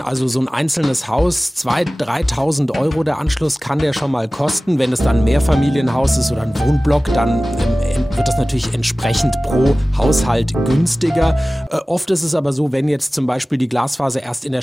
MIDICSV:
0, 0, Header, 1, 4, 480
1, 0, Start_track
1, 0, Tempo, 519031
1, 775, Time_signature, 4, 2, 24, 8
1, 10791, End_track
2, 0, Start_track
2, 0, Title_t, "Grand piano"
2, 0, Program_c, 0, 0
2, 4612, Note_on_c, 0, 55, 59
2, 4619, Note_on_c, 0, 58, 59
2, 4625, Note_on_c, 0, 62, 54
2, 4627, Note_on_c, 0, 64, 65
2, 5128, Note_on_c, 0, 79, 82
2, 5562, Note_off_c, 0, 79, 0
2, 5627, Note_on_c, 0, 76, 66
2, 5966, Note_off_c, 0, 55, 0
2, 5970, Note_off_c, 0, 58, 0
2, 5973, Note_off_c, 0, 62, 0
2, 5974, Note_off_c, 0, 64, 0
2, 6053, Note_off_c, 0, 76, 0
2, 6101, Note_on_c, 0, 79, 87
2, 6400, Note_off_c, 0, 79, 0
2, 6542, Note_on_c, 0, 56, 56
2, 6548, Note_on_c, 0, 60, 49
2, 6554, Note_on_c, 0, 65, 59
2, 6555, Note_on_c, 0, 62, 51
2, 6585, Note_on_c, 0, 77, 79
2, 7012, Note_off_c, 0, 77, 0
2, 7067, Note_on_c, 0, 74, 63
2, 7492, Note_off_c, 0, 74, 0
2, 7559, Note_on_c, 0, 77, 93
2, 7739, Note_off_c, 0, 77, 0
2, 7891, Note_off_c, 0, 56, 0
2, 7894, Note_off_c, 0, 60, 0
2, 7897, Note_off_c, 0, 62, 0
2, 7897, Note_off_c, 0, 65, 0
2, 8349, Note_on_c, 0, 79, 96
2, 8477, Note_off_c, 0, 79, 0
2, 8498, Note_on_c, 0, 77, 83
2, 8789, Note_on_c, 0, 57, 70
2, 8792, Note_on_c, 0, 60, 69
2, 8803, Note_on_c, 0, 63, 70
2, 8804, Note_on_c, 0, 67, 77
2, 8926, Note_off_c, 0, 57, 0
2, 8927, Note_off_c, 0, 60, 0
2, 8927, Note_off_c, 0, 77, 0
2, 8933, Note_off_c, 0, 63, 0
2, 8933, Note_off_c, 0, 67, 0
2, 9265, Note_on_c, 0, 57, 71
2, 9269, Note_on_c, 0, 60, 62
2, 9274, Note_on_c, 0, 63, 64
2, 9277, Note_on_c, 0, 67, 76
2, 9403, Note_off_c, 0, 57, 0
2, 9405, Note_off_c, 0, 60, 0
2, 9408, Note_off_c, 0, 63, 0
2, 9409, Note_off_c, 0, 67, 0
2, 9751, Note_on_c, 0, 57, 72
2, 9758, Note_on_c, 0, 60, 67
2, 9763, Note_on_c, 0, 63, 65
2, 9769, Note_on_c, 0, 67, 78
2, 9886, Note_off_c, 0, 57, 0
2, 9889, Note_off_c, 0, 60, 0
2, 9892, Note_off_c, 0, 63, 0
2, 9895, Note_off_c, 0, 67, 0
2, 10265, Note_on_c, 0, 77, 83
2, 10393, Note_off_c, 0, 77, 0
2, 10426, Note_on_c, 0, 76, 79
2, 10791, Note_off_c, 0, 76, 0
2, 10791, End_track
3, 0, Start_track
3, 0, Title_t, "Upright bass"
3, 0, Program_c, 1, 32
3, 4617, Note_on_c, 1, 36, 82
3, 5085, Note_off_c, 1, 36, 0
3, 5096, Note_on_c, 1, 40, 87
3, 5565, Note_off_c, 1, 40, 0
3, 5575, Note_on_c, 1, 38, 81
3, 6044, Note_off_c, 1, 38, 0
3, 6054, Note_on_c, 1, 36, 86
3, 6524, Note_off_c, 1, 36, 0
3, 6534, Note_on_c, 1, 34, 86
3, 7003, Note_off_c, 1, 34, 0
3, 7016, Note_on_c, 1, 29, 87
3, 7484, Note_off_c, 1, 29, 0
3, 7495, Note_on_c, 1, 32, 87
3, 7964, Note_off_c, 1, 32, 0
3, 7974, Note_on_c, 1, 34, 86
3, 8443, Note_off_c, 1, 34, 0
3, 8450, Note_on_c, 1, 29, 79
3, 8921, Note_off_c, 1, 29, 0
3, 8926, Note_on_c, 1, 31, 91
3, 9398, Note_off_c, 1, 31, 0
3, 9406, Note_on_c, 1, 33, 86
3, 9878, Note_off_c, 1, 33, 0
3, 9887, Note_on_c, 1, 34, 85
3, 10358, Note_off_c, 1, 34, 0
3, 10366, Note_on_c, 1, 36, 88
3, 10791, Note_off_c, 1, 36, 0
3, 10791, End_track
4, 0, Start_track
4, 0, Title_t, "Drums"
4, 137, Note_on_c, 9, 38, 34
4, 230, Note_off_c, 9, 38, 0
4, 281, Note_on_c, 9, 44, 55
4, 374, Note_off_c, 9, 44, 0
4, 768, Note_on_c, 9, 38, 94
4, 860, Note_off_c, 9, 38, 0
4, 1095, Note_on_c, 9, 36, 73
4, 1187, Note_off_c, 9, 36, 0
4, 1243, Note_on_c, 9, 44, 50
4, 1336, Note_off_c, 9, 44, 0
4, 1569, Note_on_c, 9, 38, 86
4, 1662, Note_off_c, 9, 38, 0
4, 1722, Note_on_c, 9, 48, 86
4, 1815, Note_off_c, 9, 48, 0
4, 2056, Note_on_c, 9, 36, 73
4, 2149, Note_off_c, 9, 36, 0
4, 2203, Note_on_c, 9, 44, 55
4, 2295, Note_off_c, 9, 44, 0
4, 2534, Note_on_c, 9, 48, 91
4, 2627, Note_off_c, 9, 48, 0
4, 2690, Note_on_c, 9, 43, 93
4, 2782, Note_off_c, 9, 43, 0
4, 3021, Note_on_c, 9, 36, 72
4, 3113, Note_off_c, 9, 36, 0
4, 3176, Note_on_c, 9, 44, 52
4, 3269, Note_off_c, 9, 44, 0
4, 3506, Note_on_c, 9, 43, 92
4, 3598, Note_off_c, 9, 43, 0
4, 3661, Note_on_c, 9, 38, 88
4, 3753, Note_off_c, 9, 38, 0
4, 3988, Note_on_c, 9, 38, 42
4, 4081, Note_off_c, 9, 38, 0
4, 4139, Note_on_c, 9, 44, 53
4, 4141, Note_on_c, 9, 38, 92
4, 4231, Note_off_c, 9, 44, 0
4, 4233, Note_off_c, 9, 38, 0
4, 4473, Note_on_c, 9, 38, 42
4, 4565, Note_off_c, 9, 38, 0
4, 4619, Note_on_c, 9, 36, 19
4, 4620, Note_on_c, 9, 25, 42
4, 4620, Note_on_c, 9, 38, 46
4, 4711, Note_off_c, 9, 36, 0
4, 4713, Note_off_c, 9, 38, 0
4, 5098, Note_on_c, 9, 36, 26
4, 5098, Note_on_c, 9, 44, 54
4, 5100, Note_on_c, 9, 38, 60
4, 5190, Note_off_c, 9, 36, 0
4, 5191, Note_off_c, 9, 44, 0
4, 5193, Note_off_c, 9, 38, 0
4, 5425, Note_on_c, 9, 38, 39
4, 5518, Note_off_c, 9, 38, 0
4, 5579, Note_on_c, 9, 36, 18
4, 5583, Note_off_c, 9, 25, 0
4, 5583, Note_on_c, 9, 25, 50
4, 5583, Note_on_c, 9, 38, 44
4, 5671, Note_off_c, 9, 36, 0
4, 5675, Note_off_c, 9, 38, 0
4, 6056, Note_on_c, 9, 44, 61
4, 6058, Note_on_c, 9, 36, 25
4, 6058, Note_on_c, 9, 38, 63
4, 6149, Note_off_c, 9, 44, 0
4, 6151, Note_off_c, 9, 36, 0
4, 6151, Note_off_c, 9, 38, 0
4, 6392, Note_on_c, 9, 38, 42
4, 6485, Note_off_c, 9, 38, 0
4, 6539, Note_on_c, 9, 36, 23
4, 6542, Note_off_c, 9, 25, 0
4, 6542, Note_on_c, 9, 25, 46
4, 6542, Note_on_c, 9, 38, 43
4, 6631, Note_off_c, 9, 36, 0
4, 6635, Note_off_c, 9, 38, 0
4, 6872, Note_on_c, 9, 38, 43
4, 6964, Note_off_c, 9, 38, 0
4, 7016, Note_on_c, 9, 44, 51
4, 7017, Note_on_c, 9, 36, 25
4, 7018, Note_on_c, 9, 38, 61
4, 7108, Note_off_c, 9, 44, 0
4, 7110, Note_off_c, 9, 36, 0
4, 7110, Note_off_c, 9, 38, 0
4, 7354, Note_on_c, 9, 38, 41
4, 7447, Note_off_c, 9, 38, 0
4, 7497, Note_on_c, 9, 36, 25
4, 7503, Note_off_c, 9, 25, 0
4, 7503, Note_on_c, 9, 25, 41
4, 7503, Note_on_c, 9, 38, 42
4, 7589, Note_off_c, 9, 36, 0
4, 7595, Note_off_c, 9, 38, 0
4, 7977, Note_on_c, 9, 36, 23
4, 7979, Note_on_c, 9, 44, 50
4, 7980, Note_on_c, 9, 38, 62
4, 8069, Note_off_c, 9, 36, 0
4, 8071, Note_off_c, 9, 44, 0
4, 8073, Note_off_c, 9, 38, 0
4, 8306, Note_on_c, 9, 38, 38
4, 8399, Note_off_c, 9, 38, 0
4, 8452, Note_on_c, 9, 36, 22
4, 8456, Note_off_c, 9, 25, 0
4, 8456, Note_on_c, 9, 25, 48
4, 8456, Note_on_c, 9, 38, 48
4, 8544, Note_off_c, 9, 36, 0
4, 8548, Note_off_c, 9, 38, 0
4, 8927, Note_on_c, 9, 44, 53
4, 8929, Note_on_c, 9, 38, 62
4, 8930, Note_on_c, 9, 36, 22
4, 9019, Note_off_c, 9, 44, 0
4, 9021, Note_off_c, 9, 38, 0
4, 9022, Note_off_c, 9, 36, 0
4, 9259, Note_on_c, 9, 38, 39
4, 9351, Note_off_c, 9, 38, 0
4, 9407, Note_off_c, 9, 25, 0
4, 9407, Note_on_c, 9, 25, 46
4, 9407, Note_on_c, 9, 38, 46
4, 9408, Note_on_c, 9, 36, 20
4, 9500, Note_off_c, 9, 36, 0
4, 9500, Note_off_c, 9, 38, 0
4, 9890, Note_on_c, 9, 36, 23
4, 9890, Note_on_c, 9, 44, 60
4, 9892, Note_on_c, 9, 38, 64
4, 9982, Note_off_c, 9, 36, 0
4, 9982, Note_off_c, 9, 44, 0
4, 9984, Note_off_c, 9, 38, 0
4, 10218, Note_on_c, 9, 38, 41
4, 10311, Note_off_c, 9, 38, 0
4, 10368, Note_off_c, 9, 25, 0
4, 10368, Note_on_c, 9, 25, 48
4, 10368, Note_on_c, 9, 38, 46
4, 10370, Note_on_c, 9, 36, 25
4, 10461, Note_off_c, 9, 38, 0
4, 10463, Note_off_c, 9, 36, 0
4, 10791, Note_off_c, 9, 25, 0
4, 10791, End_track
0, 0, End_of_file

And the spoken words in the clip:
Also so ein einzelnes Haus, 2.000, 3.000 Euro der Anschluss kann der schon mal kosten. Wenn es dann ein Mehrfamilienhaus ist oder ein Wohnblock, dann ähm, wird das natürlich entsprechend pro Haushalt günstiger. Äh, oft ist es aber so, wenn jetzt zum Beispiel die Glasfaser erst in der